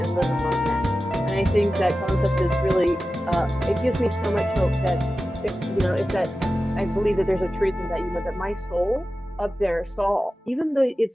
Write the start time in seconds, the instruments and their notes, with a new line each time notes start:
Already playing: upright bass G2, nylon-string guitar D3, flute A4
0.04 pandeiro
0.15 flute C5
0.19 upright bass C2, nylon-string guitar C3 E3 A#3, flute A#4, grand piano G5, pandeiro
0.23 nylon-string guitar D4
0.38 upright bass C2, pandeiro
0.52 pandeiro
0.65 nylon-string guitar E3 A#3 D4, pandeiro
0.83 upright bass G2, nylon-string guitar G2, pandeiro
1.00 pandeiro
1.11 upright bass C2, nylon-string guitar E3 A#3 D4, grand piano E5, pandeiro
1.28 pandeiro
1.45 nylon-string guitar F2 E3 A3 C4, upright bass F2, flute C5, pandeiro
1.63 pandeiro
1.73 nylon-string guitar E3 A3 C4, grand piano D5, pandeiro
1.87 grand piano C5, pandeiro
2.08 upright bass C2, nylon-string guitar C3 E3 A3 C4, pandeiro
2.25 pandeiro
2.38 pandeiro
2.50 grand piano E5, pandeiro
2.69 nylon-string guitar F2 E3 A3 C4, upright bass F2, pandeiro
2.86 upright bass F2, pandeiro
3.00 pandeiro
3.14 nylon-string guitar E3 A3 C4, pandeiro
3.32 upright bass C2, nylon-string guitar C3, flute A4, pandeiro
3.49 pandeiro
3.61 upright bass F2, nylon-string guitar E3 A3 C4, grand piano E5, pandeiro
3.76 pandeiro
3.93 upright bass F2, nylon-string guitar F2, pandeiro
4.11 pandeiro
4.23 nylon-string guitar E3 A3 C4, grand piano D5, pandeiro
4.37 grand piano E5, pandeiro
4.55 upright bass C2, nylon-string guitar C3 E3 A3 C4, pandeiro
4.73 pandeiro
4.84 nylon-string guitar E3 A3 C4, grand piano F5, pandeiro
5.00 pandeiro
5.17 upright bass F2, nylon-string guitar F2 E3 A3 C4, pandeiro
5.34 upright bass F2, pandeiro
5.47 upright bass A2, pandeiro
5.61 nylon-string guitar E3 A3 C4, pandeiro
5.79 upright bass G2, nylon-string guitar C3, flute F4, pandeiro
5.97 pandeiro
6.08 upright bass F2, nylon-string guitar E3 A3 C4, flute A4, pandeiro
6.25 pandeiro
6.39 upright bass F1, nylon-string guitar F2 E3, flute A4, grand piano A5, pandeiro
6.43 nylon-string guitar A3 C4